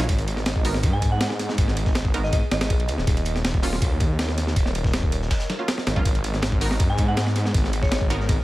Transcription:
Already playing: ambient pad D#5
0.09 detuned saw bass G#1, ambient pad B3 G#4, kick, closed hi-hat, ride
0.18 closed hi-hat, ride
0.28 closed hi-hat, ride
0.37 snare, closed hi-hat
0.46 snare, closed hi-hat, ride
0.56 kick
0.64 synth stab B3 D#4 F#4 A#4, closed hi-hat, open hi-hat
0.74 snare
0.83 detuned saw bass G#2, kick, closed hi-hat, ride
0.93 synth bell G#5
1.02 kick, closed hi-hat, ride
1.12 synth bell F#5
1.21 synth bell F#5, snare, closed hi-hat, ride
1.30 snare
1.39 snare, closed hi-hat, ride
1.49 snare
1.58 detuned saw bass G#1, kick, closed hi-hat, ride
1.68 snare
1.77 closed hi-hat, ride
1.85 kick, snare
1.95 snare, closed hi-hat, ride
2.05 kick
2.14 synth stab B3 D#4 F#4 A#4, closed hi-hat, ride
2.24 synth bell D#5, snare
2.32 detuned saw bass G#1, synth bell D#5, kick, closed hi-hat, ride
2.51 detuned saw bass G#1, synth bell D#5, snare, closed hi-hat, ride
2.61 snare, ride
2.70 detuned saw bass B1, kick, ride
2.80 ride
2.88 detuned saw bass D#2, closed hi-hat, ride
2.98 detuned saw bass D#1, snare
3.07 detuned saw bass D#1, ambient pad A#4 C#5, kick, closed hi-hat, ride
3.17 closed hi-hat, ride
3.25 closed hi-hat, ride
3.36 snare, closed hi-hat
3.45 snare, closed hi-hat, ride
3.54 kick
3.63 synth stab F#3 A#3 C#4 F4, closed hi-hat, open hi-hat
3.73 snare
3.82 detuned saw bass D#2, kick, closed hi-hat, ride
4.00 kick, closed hi-hat, ride
4.19 snare, closed hi-hat, ride
4.29 snare
4.38 snare, closed hi-hat, ride
4.47 snare
4.56 detuned saw bass D#1, kick, closed hi-hat, ride
4.66 snare
4.75 closed hi-hat, ride
4.84 kick, snare
4.94 snare, closed hi-hat, ride
5.03 kick
5.12 closed hi-hat, ride
5.22 snare
5.31 kick, snare, closed hi-hat, ride
5.40 snare, closed hi-hat
5.50 snare, ride
5.59 synth stab F#3 A#3 C#4 F4
5.68 snare, closed hi-hat, ride
5.78 snare
5.87 detuned saw bass G#1, snare, closed hi-hat, ride
5.96 synth stab F#3 A#3 C#4 F4, kick
6.05 detuned saw bass G#1, ambient pad B3 G#4 D#5, kick, closed hi-hat, ride
6.15 closed hi-hat, ride
6.24 closed hi-hat, ride
6.34 snare, closed hi-hat
6.42 snare, closed hi-hat, ride
6.52 kick
6.61 synth stab B3 D#4 F#4 A#4, closed hi-hat, open hi-hat
6.71 snare
6.79 detuned saw bass G#2, kick, closed hi-hat, ride
6.90 synth bell G#5
6.98 kick, closed hi-hat, ride
7.08 synth bell F#5
7.17 snare, closed hi-hat, ride
7.27 snare
7.36 snare, closed hi-hat, ride
7.45 snare
7.54 detuned saw bass G#1, kick, closed hi-hat, ride
7.64 snare
7.73 closed hi-hat, ride
7.82 synth bell C#5, kick, snare
7.91 synth bell C#5, snare, closed hi-hat, ride
8.01 kick
8.10 synth stab B3 D#4 F#4 A#4, closed hi-hat, ride
8.20 snare
8.29 detuned saw bass G#1, kick, closed hi-hat, ride

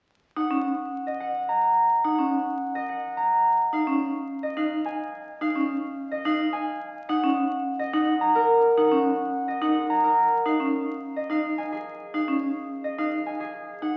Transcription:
0.36 vibraphone D#4, harp F#5
0.51 vibraphone C#4
1.07 harp D#5
1.20 harp F#5
1.49 harp A#5
2.04 vibraphone D#4, harp F#5
2.19 vibraphone C#4
2.75 harp D#5
2.89 harp F#5
3.17 harp A#5
3.73 vibraphone D#4, harp F5
3.87 vibraphone C#4
4.43 harp D#5
4.57 vibraphone D#4, harp F5
4.85 harp G#5
5.41 vibraphone D#4, harp F5
5.55 vibraphone C#4
6.11 harp D#5
6.25 vibraphone D#4, harp F5
6.53 harp G#5
7.09 vibraphone D#4, harp F#5
7.23 vibraphone C#4
7.79 harp D#5
7.93 vibraphone D#4, harp F#5
8.21 harp A#5
8.35 harp A#4
8.77 vibraphone D#4, harp F#5
8.92 vibraphone C#4
9.48 harp D#5
9.62 vibraphone D#4, harp F#5
9.90 harp A#5
10.04 harp A#4
10.46 vibraphone D#4, harp F5
10.60 vibraphone C#4
11.16 harp D#5
11.30 vibraphone D#4, harp F5
11.58 harp G#5
11.72 harp G#4
12.14 vibraphone D#4, harp F5
12.28 vibraphone C#4
12.84 harp D#5
12.98 vibraphone D#4, harp F5
13.26 harp G#5
13.40 harp G#4
13.82 vibraphone D#4, harp F#5

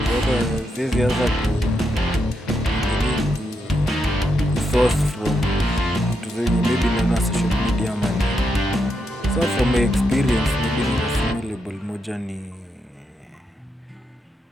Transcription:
0.06 fingered electric bass D1, overdriven electric guitar D2 A2 D3, kick, crash
0.23 fingered electric bass A1, overdriven electric guitar A2 E3 A3, kick, ride
0.40 fingered electric bass D1, overdriven electric guitar D2 A2, snare, ride
0.58 ride
0.75 ride
0.92 fingered electric bass D1, overdriven electric guitar D2 A2, kick, ride
1.09 fingered electric bass A#1, overdriven electric guitar A#2 F3 A#3, snare, ride
1.27 fingered electric bass D1, overdriven electric guitar D2 A2 D3, kick, ride
1.44 fingered electric bass D1, overdriven electric guitar D2 A2, kick, ride
1.62 fingered electric bass D1, overdriven electric guitar D2 A2, kick, ride
1.79 fingered electric bass D1, overdriven electric guitar D2 A2, snare, ride
1.97 fingered electric bass F1, overdriven electric guitar F2 C3 F3, kick, ride
2.14 fingered electric bass D1, overdriven electric guitar D2 A2, kick, ride
2.31 ride
2.48 fingered electric bass D1, overdriven electric guitar D2 A2, snare, ride
2.66 fingered electric bass D1, overdriven electric guitar D2 A2 D3, kick, ride
2.83 fingered electric bass G1, overdriven electric guitar G2 D3 G3, kick, ride
3.00 fingered electric bass D2, overdriven electric guitar D3 A3 D4, kick, ride
3.17 fingered electric bass G1, overdriven electric guitar G2 D3, snare, ride
3.35 ride
3.52 ride
3.70 fingered electric bass G1, overdriven electric guitar G2 D3, kick, ride
3.87 fingered electric bass D#2, overdriven electric guitar D#3 A#3 D#4, snare, ride
4.04 fingered electric bass G1, overdriven electric guitar G2 D3 G3, kick, ride
4.22 fingered electric bass G1, overdriven electric guitar G2 D3, kick, ride
4.39 fingered electric bass G1, overdriven electric guitar G2 D3, kick, ride
4.56 fingered electric bass G1, overdriven electric guitar G2 D3, snare, ride
4.73 fingered electric bass A#1, overdriven electric guitar A#2 F3 A#3, kick, ride
4.91 fingered electric bass G1, overdriven electric guitar G2 D3, kick, ride
5.08 ride
5.25 fingered electric bass G1, overdriven electric guitar G2 D3, snare, ride
5.42 fingered electric bass G1, overdriven electric guitar G2 D3 G3, kick, ride
5.60 fingered electric bass A#1, overdriven electric guitar A#2 F3 A#3, string section A#3 F4 F5 A#5, kick, crash
5.77 fingered electric bass F2, overdriven electric guitar F3 C4 F4, kick, ride
5.95 fingered electric bass A#1, overdriven electric guitar A#2 F3, snare, ride
6.12 ride
6.29 ride
6.47 fingered electric bass A#1, overdriven electric guitar A#2 F3, kick, ride
6.64 fingered electric bass F2, overdriven electric guitar F3 C4 F4, snare, ride
6.81 fingered electric bass A#1, overdriven electric guitar A#2 F3 A#3, kick, ride
6.99 fingered electric bass A#1, overdriven electric guitar A#2 F3, kick, ride
7.16 fingered electric bass A#1, overdriven electric guitar A#2 F3, kick, ride
7.34 fingered electric bass A#1, overdriven electric guitar A#2 F3, snare, ride
7.51 fingered electric bass C2, overdriven electric guitar C3 G3 C4, kick, ride
7.68 fingered electric bass A#1, overdriven electric guitar A#2 F3, kick, ride
7.86 ride
8.02 fingered electric bass A#1, overdriven electric guitar A#2 F3, snare, ride
8.19 fingered electric bass A#1, overdriven electric guitar A#2 F3 A#3, kick, ride
8.37 fingered electric bass C2, overdriven electric guitar C3 G3 C4, string section C4 G4 G5 C6, kick, ride
8.55 fingered electric bass G2, overdriven electric guitar G3 D4 G4, kick, ride
8.72 fingered electric bass C2, overdriven electric guitar C3 G3, snare, ride
8.90 ride
9.07 ride
9.24 fingered electric bass C2, overdriven electric guitar C3 G3, kick, ride
9.41 fingered electric bass G2, overdriven electric guitar G3 D4 G4, snare, ride
9.58 fingered electric bass C2, overdriven electric guitar C3 G3 C4, kick, ride
9.76 fingered electric bass C2, overdriven electric guitar C3 G3, kick, ride
9.94 fingered electric bass C2, overdriven electric guitar C3 G3, kick, ride
10.11 fingered electric bass C2, overdriven electric guitar C3 G3, snare, ride
10.27 fingered electric bass D2, overdriven electric guitar D3 A3 D4, kick, ride
10.44 fingered electric bass D2, overdriven electric guitar D3 A3 D4, string section D4 A4 A5 D6, kick, ride
10.63 ride
10.78 fingered electric bass C2, overdriven electric guitar C3 G3 C4, string section C4 G4 G5 C6
10.82 snare
10.98 fingered electric bass D2, overdriven electric guitar D3 A3 D4, floor tom
11.12 fingered electric bass D1, overdriven electric guitar D2 A2 D3 A3, string section D4 A4 E5 F5, kick, crash
11.16 overdriven electric guitar F4

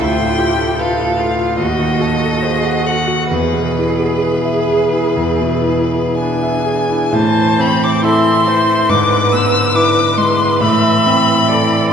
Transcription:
0.00 grand piano D2, cello F4, viola F4, violin G5
0.20 grand piano A2
0.38 grand piano F4, cello G4
0.58 grand piano A4
0.78 cello A4, grand piano B4, violin F5
1.00 grand piano F5
1.19 cello F4, grand piano A4
1.39 grand piano F4
1.58 grand piano D#2, cello F#4, viola F#4, violin D#5
1.79 grand piano D#3
2.00 grand piano F#4, cello A4
2.21 grand piano A4
2.42 cello G#4, grand piano C5
2.65 grand piano F#5
2.86 cello F#4, grand piano A4, violin F#5
3.08 grand piano F#4
3.31 grand piano E2, viola G#4, cello G#4, violin B4
3.53 grand piano B2
3.78 grand piano E4
4.01 grand piano G#4
4.22 viola G#4, grand piano B4
4.45 grand piano E5
4.69 grand piano G#4
4.93 grand piano E4
5.17 grand piano E2, viola E4
5.41 grand piano B2
5.68 grand piano E4
5.94 grand piano G#4
6.18 viola D4, grand piano B4, violin G#5
6.43 grand piano E5
6.66 grand piano G#4
6.90 grand piano E4
7.13 grand piano A2, cello E3, viola C5, violin A5
7.59 grand piano C4, violin B5
7.83 violin D6
8.02 cello E3, grand piano E4 A4, viola E5, violin C6
8.47 grand piano E3, viola C5
8.89 grand piano G#2, cello D3, viola B4, violin D6
9.32 grand piano B3, violin E6
9.74 grand piano E4 B4, viola B4, violin D6
10.17 grand piano G#3, violin C6
10.61 grand piano A2, cello E3, viola E5, violin B5
11.06 grand piano C4
11.48 cello E3, grand piano E4 A4, viola D5

